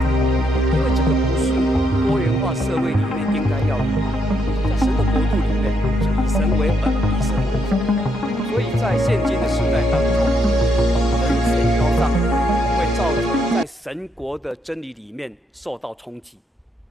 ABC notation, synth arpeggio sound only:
X:1
M:4/4
L:1/16
Q:1/4=88
K:Ab
V:1 name="Synth arpeggio sound" clef=bass
E, B,, C,, C,, E, C,, E, C, C,, C,, F,, G,, E, B,, C,, C,, | C A,, C A, A,, A,, C, E, C G, A,, A,, C A,, C A, | A,, A,, C, E, C G, A,, A,, C A,, C, C, C, G, A, C, | D A, B,, B,, B,, B,, D B, B,, B,, E, F, D A, B,, B,, |
B,, B,, D B, B,, B,, E, F, D A, B,, B,, B,, B,, D B, |]